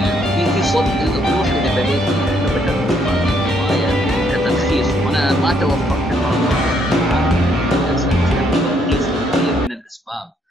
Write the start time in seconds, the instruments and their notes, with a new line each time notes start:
0.02 picked electric bass G1, overdriven electric guitar G2 D3 G3, lead electric guitar B4, electric slide guitar D#5, kick, closed hi-hat
0.23 picked electric bass G1, overdriven electric guitar G2 D3 G3, lead electric guitar D5, electric slide guitar F5, closed hi-hat
0.44 picked electric bass G1, overdriven electric guitar G2 D3 G3, snare, closed hi-hat
0.63 picked electric bass G1, overdriven electric guitar G2 D3 G3, lead electric guitar D5, electric slide guitar G5, kick, closed hi-hat
0.85 picked electric bass B1, overdriven electric guitar G2 D3 G3, kick, closed hi-hat
1.04 picked electric bass B1, overdriven electric guitar G2 D3 G3, kick, closed hi-hat
1.24 picked electric bass D2, overdriven electric guitar G2 D3 G3, lead electric guitar D5, electric slide guitar G5, snare, closed hi-hat
1.45 picked electric bass D2, overdriven electric guitar G2 D3 G3, lead electric guitar D5, electric slide guitar F5, kick, closed hi-hat
1.64 picked electric bass G1, overdriven electric guitar G2 D3 G3, lead electric guitar B4, electric slide guitar D#5, kick, closed hi-hat
1.84 picked electric bass G1, overdriven electric guitar G2 D3 G3, lead electric guitar B4, electric slide guitar D5, closed hi-hat
2.07 picked electric bass G1, overdriven electric guitar G2 D3 G3, snare, closed hi-hat
2.27 picked electric bass G1, overdriven electric guitar G2 D3 G3, kick, closed hi-hat
2.47 picked electric bass B1, overdriven electric guitar G2 D3 G3, kick, closed hi-hat
2.52 lead electric guitar A4
2.67 picked electric bass B1, overdriven electric guitar G2 D3 G3, electric slide guitar C5, kick, closed hi-hat
2.87 picked electric bass A#1, overdriven electric guitar A#2 F3 A#3, snare, closed hi-hat
3.05 picked electric bass F2, overdriven electric guitar A#2 F3 A#3, lead electric guitar A#4, electric slide guitar D#5, kick, closed hi-hat
3.20 snare
3.25 picked electric bass G1, overdriven electric guitar G2 D3 G3, lead electric guitar B4, electric slide guitar D5, kick, closed hi-hat
3.45 overdriven electric guitar G2 D3, lead electric guitar G4, electric slide guitar A#4, closed hi-hat
3.49 picked electric bass G1, overdriven electric guitar G3
3.67 picked electric bass G1, overdriven electric guitar G2 D3 G3, snare, closed hi-hat
3.88 picked electric bass G1, overdriven electric guitar G2 D3 G3, lead electric guitar G4, electric slide guitar B4, kick, closed hi-hat
4.06 picked electric bass B1, overdriven electric guitar G2 D3 G3, lead electric guitar G4, electric slide guitar B4, kick, closed hi-hat
4.29 picked electric bass B1, overdriven electric guitar G2 D3 G3, kick, closed hi-hat
4.48 picked electric bass D2, overdriven electric guitar G2 D3 G3, snare, closed hi-hat
4.68 picked electric bass D2, overdriven electric guitar G2 D3 G3, kick, closed hi-hat
4.89 picked electric bass G1, overdriven electric guitar G2 D3 G3, kick, closed hi-hat
5.09 picked electric bass G1, overdriven electric guitar G2 D3 G3, closed hi-hat
5.29 picked electric bass G1, overdriven electric guitar G2 D3 G3, snare, closed hi-hat
5.50 picked electric bass G1, overdriven electric guitar G2 D3 G3, kick, closed hi-hat
5.70 picked electric bass B1, overdriven electric guitar G2 D3 G3, kick, closed hi-hat
5.90 picked electric bass C#2, overdriven electric guitar G2 D3 G3, kick, closed hi-hat
6.10 picked electric bass D2, overdriven electric guitar D3 A3 D4, snare
6.21 snare
6.30 picked electric bass A2, overdriven electric guitar D3 A3 D4, snare
6.42 snare
6.51 picked electric bass C2, overdriven electric guitar C3, kick, crash
6.70 picked electric bass C2, overdriven electric guitar C3
6.90 picked electric bass A#1, overdriven electric guitar A#2, snare, crash
7.11 picked electric bass D#2, overdriven electric guitar D#3, kick
7.31 picked electric bass F2, overdriven electric guitar F3, kick, crash
7.51 picked electric bass A#1, overdriven electric guitar A#2
7.71 picked electric bass C2, overdriven electric guitar C3, snare, crash
7.91 picked electric bass C2, overdriven electric guitar C3
8.11 picked electric bass F2, overdriven electric guitar F3, kick, crash
8.31 picked electric bass C2, overdriven electric guitar C3, kick
8.52 snare, crash
8.92 kick, crash
9.13 snare
9.33 snare, crash
9.52 picked electric bass C2, overdriven electric guitar C3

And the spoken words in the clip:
في في صلب الأطروحة اللي بديت فيها انت ذكرت مجموعة من القضايا كتلخيص وأنا ما توفقت المرة الماضية أكون معاكم في الجلسه بس كان في تلخيص لكثير من الأسباب